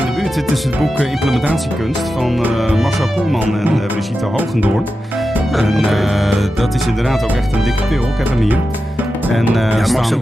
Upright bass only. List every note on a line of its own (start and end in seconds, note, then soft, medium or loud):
0.00 0.67 D2 medium
0.73 1.43 D2 medium
1.47 2.62 E2 medium
2.69 3.38 G2 medium
3.41 4.57 A2 medium
4.63 5.32 A2 medium
5.35 6.50 D2 loud
6.56 7.25 A1 medium
7.29 8.44 G1 medium
8.50 9.19 D2 medium
9.23 10.06 G1 medium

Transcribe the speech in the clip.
in de buurt. Het is het boek eh, Implementatiekunst van eh, Marcel Koelman en Oh. eh, Brigitte Hogendoorn. ah, en dat is inderdaad ook echt een dikke pil. Ik heb hem hier. En ja, staan,